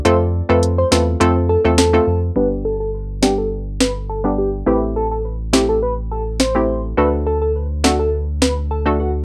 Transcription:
<<
  \new Staff \with { instrumentName = "Soft synth lead" } { \time 4/4 \key g \major \tempo 4 = 104 c''16 r8 b'16 r16 c''16 b'16 r16 c''16 r16 a'16 r16 a'8. r16 | b'16 r16 a'16 a'16 r8 g'16 a'16 r8 b'16 r16 a'16 r16 g'16 r16 | b'16 r16 a'16 a'16 r8 g'16 a'16 b'16 r16 a'16 r16 c''8. r16 | b'16 r16 a'16 a'16 r8 fis'16 a'16 r8 b'16 r16 a'16 r16 fis'16 r16 | }
  \new Staff \with { instrumentName = "Synth pluck" } { \time 4/4 \key g \major <a c' f' a'>16 r8 <a c' f' a'>8. <a c' f' a'>8 <a c' f' a'>8. <a c' f' a'>16 r16 <a c' f' a'>16 r8 | <g b d' g'>4. <g b d' g'>8 r4 r16 <g b d' g'>16 r8 | <a c' e' g'>4. <a c' e' g'>8 r4 r16 <a c' e' g'>16 r8 | <a d' fis' a'>4. <a d' fis' a'>8 r4 r16 <a d' fis' a'>16 r8 | }
  \new Staff \with { instrumentName = "Analog synth bass" } { \clef bass \time 4/4 \key g \major f,8. f,8. e,8 f,8. e,8. f,8 | g,,1 | a,,1 | d,1 | }
  \new DrumStaff \with { instrumentName = "Drums" } \drummode { \time 4/4 hh4 hh8 sn8 hh4 <hh sn>4 | r4 r8 sn8 r8 sn8 r4 | r4 r8 sn8 r4 sn4 | r4 r8 sn8 r8 sn8 r4 | }
>>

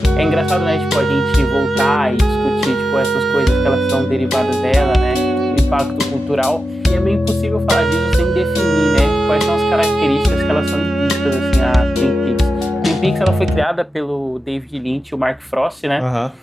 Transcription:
<<
  \new Staff \with { instrumentName = "Alto saxophone" } { \time 4/4 \key fis \major \tempo 4 = 70 fis'4 ais'4 ais'8 gis'8 ais'4 | b'8 r8 gis'8 fis'4 r4. | r4 ais'8 b'8 ais'8 gis'4. | cis'2. r4 | }
  \new Staff \with { instrumentName = "Tine electric piano" } { \time 4/4 \key fis \major << { r1 | r1 | r1 | r2 r8 gis''16 fis''16 eis''16 dis''8. | } \\ { <gis fis' ais'>2 <gis fis' gis'>2 | <b d' cis''>2 <b d' cis''>2 | <gis e' cis''>2 <gis e' cis''>2 | <gis eis' cis''>2 <gis eis' ais'>2 | } >> }
  \new Staff \with { instrumentName = "Tine electric piano" } { \clef bass \time 4/4 \key fis \major <fis, cis>1 | <fis, fis>1 | <e, b,>1 | <eis, eis>1 | }
  \new DrumStaff \with { instrumentName = "Drums" } \drummode { \time 4/4 <hh bd>8 hh8 <hh ss>8 <hh bd>8 hh8 <hh bd>8 <hh ss>8 hh8 | <hh bd>8 hh8 <hh ss>16 hh16 <hh bd>16 bd16 hh8 <hh bd>16 hh16 <hh ss>8 hh8 | <hh bd>8 hh8 <hh ss>16 hh16 <hh bd>8 hh8 <hh bd>8 <hh ss>8 hh8 | <hh bd>8 hh8 <hh ss>16 hh16 <hh bd>16 bd16 hh8 <hh bd>16 hh16 sn16 tommh16 toml16 tomfh16 | }
>>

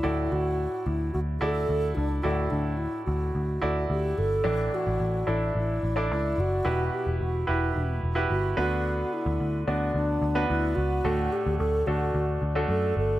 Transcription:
<<
  \new Staff \with { instrumentName = "Alto flute" } { \time 4/4 \key d \major \tempo 4 = 109 e'8 fis'4 e'8 fis'8 a'4 d'8 | fis'8 d'8 e'8 fis'4. g'8 a'8~ | a'8 fis'4 e'8 e'4 e'8 fis'8~ | fis'8 g'8 fis'8 e'4 r8 fis'8 fis'8~ |
fis'8 e'4 d'8 d'4 e'8 fis'8~ | fis'8 g'8 a'8 fis'4 r8 a'8 a'8 | }
  \new Staff \with { instrumentName = "Grand piano" } { \time 4/4 \key d \major <e' fis' a' d''>4.~ <e' fis' a' d''>16 r8. <e' fis' a' d''>4~ <e' fis' a' d''>16 r16 | <e' fis' a' d''>4.~ <e' fis' a' d''>16 r8. <e' fis' a' d''>4~ <e' fis' a' d''>16 r16 | <d' e' a' d''>4~ <d' e' a' d''>16 r16 <d' e' a' d''>4 r16 <d' e' a' d''>4 r16 | <e' fis' g' b'>4~ <e' fis' g' b'>16 r16 <e' fis' g' b'>4 r16 <e' fis' g' b'>8. <b d' fis' b'>8~ |
<b d' fis' b'>4~ <b d' fis' b'>16 r16 <b d' fis' d''>4 r16 <b d' fis' b'>4 r16 | <a d' fis' a'>4~ <a d' fis' a'>16 r16 <a d' fis' a'>4 r16 <a d' fis' a'>4 r16 | }
  \new Staff \with { instrumentName = "Grand piano" } { \clef bass \time 4/4 \key d \major a,4. r2 r8 | a,4. r2 r8 | <a, e>4. r2 r8 | b,4. r2 d8~ |
d4 r2. | a,4. r2 r8 | }
  \new Staff \with { instrumentName = "Picked electric bass" } { \clef bass \time 4/4 \key d \major d,8 d,8. r16 d,8 d,8 d,8 d,8 cis,8 | d,8 d,8. r16 d,8 d,8 d,8 d,8 g,,8 | a,,8 r16 a,,16 a,,8 a,,8 a,,8 a,,8 cis,8 fis,,8 | e,,8 r16 e,,16 e,,8 e,,8 e,,8 e,,8 g,,8 d,8~ |
d,8 r16 d,16 d,8 d,8 d,8 d,8 d,8 cis,8 | d,8 r16 d,16 d,8 d,8 d,8 d,8 fis,8 g,,8 | }
>>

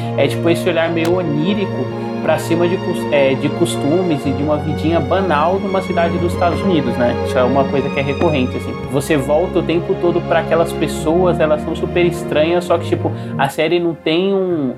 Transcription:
<<
  \new Staff \with { instrumentName = "Violin section" } { \time 6/8 \key ges \major \tempo 4. = 54 ees''4 f''8 bes''4 aes''8 | bes''4. f''4. | ges''4 aes''8 des'''4 c'''8 | aes''4 bes''8 ees'''4 des'''8 |
des''4 ees''8 f''4. | ees''2~ ees''8 r8 | }
  \new Staff \with { instrumentName = "Violin section" } { \time 6/8 \key ges \major <bes' des''>2.~ | <bes' des''>2. | <bes' des''>2.~ | <bes' des''>2. |
<aes' des''>2. | <f' bes'>2~ <f' bes'>8. r16 | }
  \new Staff \with { instrumentName = "Harp" } { \time 6/8 \key ges \major <bes, des' aes' bes'>2.~ | <bes, des' aes' bes'>2. | <ges, des' aes' bes'>2.~ | <ges, des' aes' bes'>2. |
<des des' aes' des''>2. | <ees ges bes f''>2. | }
  \new Staff \with { instrumentName = "Viola section" } { \time 6/8 \key ges \major << { f'2.~ | f'2. | aes'2.~ | aes'2. |
f'2.~ | f'2~ f'8. r16 | } \\ { bes4. aes4.~ | aes2. | aes2.~ | aes2. |
aes2. | ges2~ ges8. r16 | } >> }
  \new Staff \with { instrumentName = "Cello section" } { \clef bass \time 6/8 \key ges \major bes,2.~ | bes,2. | ges,2.~ | ges,2. |
des,2. | ees,4. ges,8 aes,8 bes,8 | }
>>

